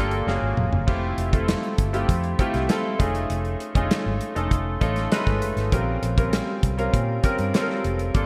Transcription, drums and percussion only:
0.11 closed hi-hat
0.28 snare
0.57 mid tom
0.73 floor tom
0.88 kick, crash
1.18 closed hi-hat
1.33 kick, closed hi-hat
1.48 snare, closed hi-hat
1.63 closed hi-hat
1.78 kick, closed hi-hat
1.94 closed hi-hat
2.09 kick, closed hi-hat
2.24 closed hi-hat
2.39 kick, closed hi-hat
2.54 snare, closed hi-hat
2.69 snare, closed hi-hat
3.00 kick, closed hi-hat
3.15 closed hi-hat
3.30 closed hi-hat
3.45 closed hi-hat
3.60 closed hi-hat
3.75 kick, closed hi-hat
3.91 snare, closed hi-hat
4.21 closed hi-hat
4.36 closed hi-hat
4.51 kick, closed hi-hat
4.81 kick, closed hi-hat
4.96 snare, closed hi-hat
5.12 snare, closed hi-hat
5.27 kick, snare, closed hi-hat
5.42 closed hi-hat
5.57 snare, closed hi-hat
5.72 kick, closed hi-hat
6.03 closed hi-hat
6.18 kick, closed hi-hat
6.33 snare, closed hi-hat
6.63 kick, closed hi-hat
6.79 closed hi-hat
6.94 kick, closed hi-hat
7.24 kick, closed hi-hat
7.38 closed hi-hat
7.54 snare, closed hi-hat
7.70 snare
7.84 closed hi-hat
7.99 closed hi-hat
8.15 kick, closed hi-hat

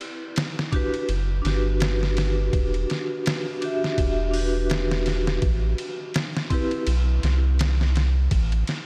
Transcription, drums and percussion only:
0.01 ride
0.36 snare, ride
0.59 snare
0.72 kick, ride
0.94 ride
1.09 ride
1.45 snare, ride
1.80 snare, ride
2.03 snare
2.17 snare, ride
2.53 kick, ride
2.74 ride
2.90 snare, ride
3.26 snare, ride
3.62 ride
3.84 snare
3.98 kick, ride
4.34 open hi-hat
4.70 snare, ride
4.92 snare
5.06 snare, ride
5.27 snare
5.42 kick, ride
5.78 ride
6.14 snare, ride
6.37 snare
6.50 kick, ride
6.71 ride
6.87 ride
7.23 snare, ride
7.59 snare, ride
7.81 snare
7.96 snare, ride
8.31 kick, ride
8.52 ride
8.67 snare, ride

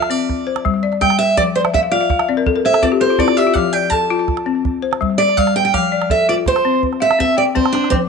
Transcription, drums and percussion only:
0.02 calabash click
0.29 calabash thump
0.56 calabash click
0.66 calabash thump
0.93 calabash click
1.02 calabash thump
1.10 calabash click
1.37 calabash thump, calabash click
1.65 calabash click
1.74 calabash thump
2.10 calabash thump, calabash click
2.19 calabash click
2.46 calabash thump
2.74 calabash click
2.83 calabash thump
3.10 calabash click
3.18 calabash thump
3.28 calabash click
3.55 calabash thump, calabash click
3.91 calabash thump
4.28 calabash thump, calabash click
4.37 calabash click
4.65 calabash thump
4.93 calabash click
5.02 calabash thump
5.29 calabash click
5.38 calabash thump
5.47 calabash click
5.74 calabash thump, calabash click
6.02 calabash click
6.10 calabash thump
6.46 calabash thump
6.56 calabash click
6.83 calabash thump
6.93 calabash click
7.11 calabash click
7.20 calabash thump
7.57 calabash thump
7.66 calabash click
7.75 calabash click
7.84 calabash click
7.92 calabash thump

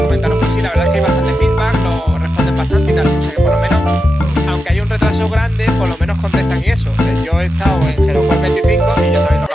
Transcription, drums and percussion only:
0.09 bombo low, long guiro
0.26 high conga
0.42 bombo rim, high conga, short guiro
0.58 short guiro
0.74 bombo low, long guiro
1.08 bombo rim, high conga, short guiro
1.24 short guiro
1.40 bombo low, long guiro
1.58 bombo rim
1.73 bombo rim, high conga, short guiro
1.90 short guiro
2.06 bombo low, long guiro
2.39 bombo rim, high conga, low conga, short guiro
2.56 short guiro
2.72 bombo low, long guiro
2.89 high conga
3.05 bombo rim, high conga, short guiro
3.22 short guiro
3.38 bombo low, long guiro
3.70 bombo low, bombo rim, high conga, short guiro
3.87 short guiro
4.03 bombo low, long guiro
4.20 bombo rim, high conga
4.36 bombo rim, high conga, short guiro
4.53 short guiro
4.69 bombo low, long guiro
5.02 bombo low, bombo rim, high conga, low conga, short guiro
5.18 short guiro
5.35 bombo low, long guiro
5.67 bombo rim, high conga, short guiro
5.84 short guiro
6.01 bombo low, long guiro
6.33 bombo rim, high conga, short guiro
6.49 short guiro
6.66 bombo low, long guiro
6.99 bombo rim, high conga, short guiro
7.15 short guiro
7.32 bombo low, long guiro
7.65 bombo low, bombo rim, high conga, low conga, short guiro
7.81 low conga, short guiro
7.97 bombo low, long guiro
8.14 high conga
8.30 bombo rim, high conga, short guiro
8.47 short guiro
8.64 bombo low, long guiro
8.97 bombo rim, high conga, short guiro
9.13 short guiro
9.29 bombo low, long guiro

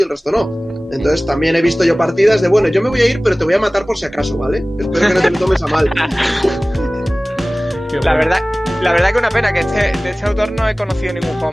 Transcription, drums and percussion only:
5.16 snare
5.35 snare
5.47 kick, closed hi-hat
5.67 closed hi-hat
5.80 kick, closed hi-hat
5.98 closed hi-hat
6.11 snare, closed hi-hat
6.29 closed hi-hat
6.43 closed hi-hat
6.62 kick, closed hi-hat
6.75 kick, closed hi-hat
7.06 kick, closed hi-hat
7.25 closed hi-hat
7.39 snare, closed hi-hat
7.57 closed hi-hat
7.71 closed hi-hat
7.89 closed hi-hat
8.02 kick, closed hi-hat
8.22 closed hi-hat
8.35 closed hi-hat
8.54 closed hi-hat
8.66 snare, closed hi-hat
8.85 closed hi-hat
8.98 kick, closed hi-hat
9.18 closed hi-hat
9.31 closed hi-hat
9.62 closed hi-hat
9.81 kick, closed hi-hat
9.94 snare, closed hi-hat
10.13 closed hi-hat
10.26 kick, closed hi-hat
10.45 closed hi-hat
10.58 kick, closed hi-hat
10.78 closed hi-hat
10.90 kick, closed hi-hat
11.09 closed hi-hat
11.22 snare, closed hi-hat
11.40 closed hi-hat

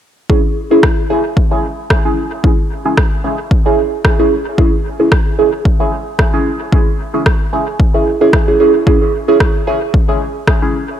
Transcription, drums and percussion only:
0.30 kick
0.83 kick, cross-stick
1.37 kick
1.90 kick, cross-stick
2.44 kick
2.97 kick, cross-stick
3.51 kick
4.05 kick, cross-stick
4.58 kick
5.12 kick, cross-stick
5.65 kick
6.19 kick, cross-stick
6.72 kick
7.26 kick, cross-stick
7.80 kick
8.33 kick, cross-stick
8.87 kick
9.40 kick, cross-stick
9.94 kick
10.47 kick, cross-stick

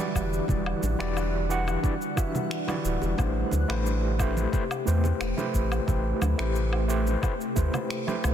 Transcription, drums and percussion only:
0.00 shaker
0.15 kick, low woodblock, shaker
0.33 shaker
0.48 kick, low conga, shaker
0.66 low woodblock
0.83 high conga, shaker
1.00 finger snap, shaker
1.17 low woodblock, shaker
1.51 shaker
1.67 high conga, low woodblock, shaker
1.84 kick, shaker
2.02 shaker
2.17 kick, low woodblock, shaker
2.35 low conga, shaker
2.51 finger snap, shaker
2.68 high conga, low woodblock, shaker
2.85 shaker
3.02 high bongo, shaker
3.18 kick, low conga, low woodblock, shaker
3.51 high conga, shaker
3.70 finger snap, low woodblock, shaker
3.86 shaker
4.19 kick, low woodblock, shaker
4.37 high conga, shaker
4.53 kick, shaker
4.71 low woodblock, shaker
4.87 shaker
5.04 high bongo, low conga, shaker
5.21 finger snap, low woodblock, shaker
5.38 high bongo, high conga, shaker
5.54 kick, shaker
5.72 low woodblock, shaker
5.88 kick, low conga, shaker
6.22 high conga, low woodblock, shaker
6.39 finger snap, shaker
6.56 shaker
6.73 low woodblock
6.90 shaker
7.07 high conga, shaker
7.23 kick, low woodblock, shaker
7.41 shaker
7.57 kick, shaker
7.74 low conga, low woodblock, shaker
7.90 finger snap, shaker
8.08 cross-stick, high conga, shaker
8.24 cross-stick, low conga, low woodblock, shaker

